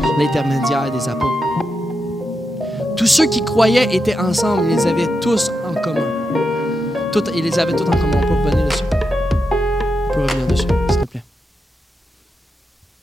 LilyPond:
<<
  \new Staff \with { instrumentName = "Soft synth lead" } { \time 4/4 \key f \minor \tempo 4 = 152 r8 g''4 f''8 ees''4 r4 | r1 | r1 | r1 |
r1 | r1 | r1 | }
  \new Staff \with { instrumentName = "Grand piano" } { \time 4/4 \key f \minor bes''4. des'''4. c'''8 bes''8 | aes'4. c''4 ees''8 des''4 | aes'4. c''4. bes'8 aes'8 | bes'4. c''4 ees''8 des''4 |
bes'4. des''4. c''8 bes'8 | aes'4. c''4 ees''8 des''4 | aes'4. c''4. bes'8 aes'8 | }
  \new Staff \with { instrumentName = "Felt piano" } { \time 4/4 \key f \minor <ees ees' g' bes'>1 | <f f' aes'>1~ | <f f' aes'>1 | <bes des' f' c''>2. <bes f' bes' des''>4 |
<ees ees' g' bes'>2.~ <ees ees' g' bes'>8 <ees ees' g' bes'>8 | <f f' aes'>1~ | <f f' aes'>2~ <f f' aes'>8 <f f' aes' c''>4. | }
  \new Staff \with { instrumentName = "Ambient pad" } { \clef bass \time 4/4 \key f \minor <ees bes g'>1 | <f, c aes>1~ | <f, c aes>1 | <des bes des'>1 |
<ees, bes, g>1 | r1 | r1 | }
  \new Staff \with { instrumentName = "808-style bass" } { \clef bass \time 4/4 \key f \minor r1 | r1 | r1 | r1 |
r1 | f,,8 f,,8 f,,8 f,,4 f,,4 f,,8~ | f,,2~ f,,8 f,,8 f,,8 f,,8 | }
  \new DrumStaff \with { instrumentName = "Drums" } \drummode { \time 4/4 r4 r4 r4 r4 | r4 r4 r4 r4 | r4 r4 r4 r4 | r4 r4 r4 r4 |
r4 r4 r4 r4 | bd8 bd16 ss16 r8 bd8 hc8 bd16 ss16 r8 bd8 | r8. ss16 r4 hc8 bd16 ss16 bd8 bd8 | }
>>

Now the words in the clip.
l'intermédiaire des apôtres. Tous ceux qui croyaient étaient ensemble, ils les avaient tous en commun. Ils les avaient tous en commun. On peut revenir dessus? On peut revenir dessus, s'il te plaît.